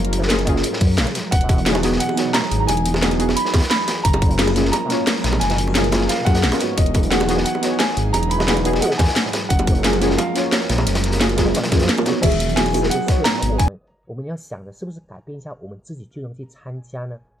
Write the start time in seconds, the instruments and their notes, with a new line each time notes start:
Already playing: detuned saw bass F#1, analog synth pad F3 F#3 G#3 A#4, synth stab A#3 C#4 F4 C#5
0.05 closed hi-hat
0.13 closed hi-hat
0.22 snare
0.29 synth stab A#3 C#4 F4 G#4, snare, closed hi-hat
0.39 closed hi-hat
0.46 synth stab A#3 C#4 F4 G#4, kick, closed hi-hat
0.56 snare
0.63 closed hi-hat
0.73 snare
0.80 detuned saw bass F#2, kick, closed hi-hat, open hi-hat
0.98 detuned saw bass A#1, snare, closed hi-hat
1.07 snare, closed hi-hat
1.15 snare, closed hi-hat
1.31 detuned saw bass E1, analog synth pad E3 D#4 G#4, grand piano F#5, kick, closed hi-hat
1.41 closed hi-hat
1.49 kick, closed hi-hat, high bongo
1.58 closed hi-hat
1.65 synth stab B3 D#4 F#4 G#4, snare, closed hi-hat
1.75 closed hi-hat, high bongo
1.82 synth stab B3 D#4 F#4 G#4, snare, closed hi-hat
1.92 snare
1.99 grand piano F#5, closed hi-hat
2.09 high bongo
2.15 synth stab B3 D#4 F#4, snare, closed hi-hat
2.20 synth stab C#5
2.33 grand piano A#5, snare, closed hi-hat, high bongo
2.43 snare
2.51 detuned saw bass G#1, closed hi-hat
2.60 grand piano A#5
2.67 detuned saw bass E1, grand piano G#5, closed hi-hat, high bongo
2.77 closed hi-hat
2.86 closed hi-hat
2.94 snare, high bongo
3.02 synth stab B3 D#4 F#4 G#4, snare, closed hi-hat
3.11 closed hi-hat
3.19 synth stab B3 D#4 F#4 G#4, closed hi-hat
3.29 snare, high bongo
3.35 grand piano B5, closed hi-hat
3.45 snare
3.54 detuned saw bass E2, kick, snare, closed hi-hat, high bongo
3.58 snare, closed hi-hat
3.62 snare, closed hi-hat
3.69 grand piano B5, snare, closed hi-hat
3.80 snare
3.88 snare, closed hi-hat, high bongo
4.04 detuned saw bass F#1, analog synth pad F3 G#3 A#4, grand piano A#5, kick, closed hi-hat
4.13 closed hi-hat, high bongo
4.22 kick, closed hi-hat
4.31 closed hi-hat
4.38 synth stab A#3 C#4 F4 G#4, snare, closed hi-hat
4.47 closed hi-hat, high bongo
4.55 synth stab A#3 C#4 F4 G#4, snare, closed hi-hat
4.65 snare
4.72 grand piano A#5, closed hi-hat, high bongo
4.88 synth stab A#3 C#4 F4, snare, closed hi-hat
4.93 synth stab C#5
5.07 snare, closed hi-hat, high bongo
5.16 snare
5.24 detuned saw bass A#1, snare, closed hi-hat
5.33 high bongo
5.40 detuned saw bass F#1, grand piano G#5, snare, closed hi-hat
5.50 snare, closed hi-hat
5.58 closed hi-hat
5.67 high bongo
5.74 synth stab A#3 C#4 F4 G#4, snare, closed hi-hat
5.84 closed hi-hat
5.91 synth stab A#3 C#4 F4 G#4, snare, closed hi-hat, high bongo
6.01 snare
6.08 grand piano F5, snare, closed hi-hat
6.18 snare
6.25 detuned saw bass F#2, synth stab A#3 C#4 F4 G#4, grand piano F#5, kick, snare, closed hi-hat, high bongo
6.35 snare, closed hi-hat
6.44 detuned saw bass A#1, snare, closed hi-hat
6.51 synth stab A#3 C#4 F4 A#4, snare, closed hi-hat, high bongo
6.58 synth stab B3 D#4 F#4, snare, closed hi-hat
6.63 synth stab C#5
6.76 detuned saw bass E1, analog synth pad E3 F#3 D#4 G#4, grand piano D#5, kick, closed hi-hat
6.86 closed hi-hat
6.94 kick, closed hi-hat, high bongo
7.03 closed hi-hat
7.10 synth stab B3 D#4 F#4 G#4, grand piano F#5, snare, closed hi-hat
7.20 closed hi-hat, high bongo
7.28 synth stab B3 D#4 F#4 G#4, snare, closed hi-hat
7.38 snare
7.44 grand piano F#5, closed hi-hat
7.55 high bongo
7.61 synth stab B3 D#4 F#4, snare, closed hi-hat
7.65 synth stab C#5
7.79 grand piano G#5, snare, closed hi-hat, high bongo
7.89 snare
7.97 detuned saw bass G#1, closed hi-hat
8.13 detuned saw bass E1, grand piano A#5, closed hi-hat, high bongo
8.23 closed hi-hat
8.30 grand piano B5, closed hi-hat
8.40 snare, high bongo
8.47 synth stab B3 D#4 F#4 G#4, snare, closed hi-hat
8.57 closed hi-hat
8.64 synth stab B3 D#4 F#4 G#4, closed hi-hat
8.73 snare, high bongo
8.81 grand piano F#5, closed hi-hat
8.91 snare
8.98 detuned saw bass E2, grand piano G#5, kick, snare, closed hi-hat, high bongo
9.04 snare, closed hi-hat
9.08 snare, closed hi-hat
9.15 snare, closed hi-hat
9.26 snare
9.33 snare, closed hi-hat, high bongo
9.49 detuned saw bass F#1, analog synth pad F3 G#3 A#4, grand piano F#5, kick, closed hi-hat
9.59 closed hi-hat, high bongo
9.67 kick, closed hi-hat
9.75 closed hi-hat
9.83 synth stab A#3 C#4 F4 G#4, snare, closed hi-hat
9.93 closed hi-hat, high bongo
10.00 synth stab A#3 C#4 F4 G#4, snare, closed hi-hat
10.10 snare
10.17 grand piano F5, closed hi-hat, high bongo
10.33 synth stab A#3 C#4 F4, snare, closed hi-hat
10.38 synth stab C#5
10.51 grand piano C#5, snare, closed hi-hat, high bongo
10.61 snare
10.70 detuned saw bass A#1, snare, closed hi-hat
10.78 snare, high bongo
10.87 detuned saw bass F#1, snare, closed hi-hat
10.95 snare, closed hi-hat
11.04 snare, closed hi-hat
11.12 snare, closed hi-hat, high bongo
11.20 synth stab A#3 C#4 F4 G#4, snare, closed hi-hat
11.29 closed hi-hat
11.37 synth stab A#3 C#4 F4 G#4, kick, snare, closed hi-hat, high bongo
11.54 snare, closed hi-hat
11.64 snare, closed hi-hat
11.71 detuned saw bass F#2, synth stab A#3 C#4 F4 G#4, kick, snare, closed hi-hat, high bongo
11.80 snare, closed hi-hat
11.89 snare, closed hi-hat
11.96 synth stab A#3 C#4 F4 A#4, closed hi-hat, high bongo
12.05 synth stab B3 D#4 F#4 C#5, snare, closed hi-hat
12.22 detuned saw bass E1, synth stab D#3 B3 F#4 G#4, analog synth pad F#3 B3 G#4, grand piano E5, kick, closed hi-hat, crash
12.32 closed hi-hat
12.40 closed hi-hat
12.49 closed hi-hat
12.56 synth stab B3 D#4 F#4 G#4, grand piano G#5, snare, closed hi-hat
12.66 closed hi-hat
12.73 synth stab B3 D#4 F#4 G#4, closed hi-hat
12.83 snare
12.90 grand piano F#5, closed hi-hat
13.06 synth stab B3 D#4 F#4, kick, snare, closed hi-hat
13.11 synth stab C#5
13.24 grand piano A#5, snare, closed hi-hat
13.34 snare
13.42 detuned saw bass G#1, closed hi-hat
13.58 detuned saw bass E1, grand piano G#5, kick, closed hi-hat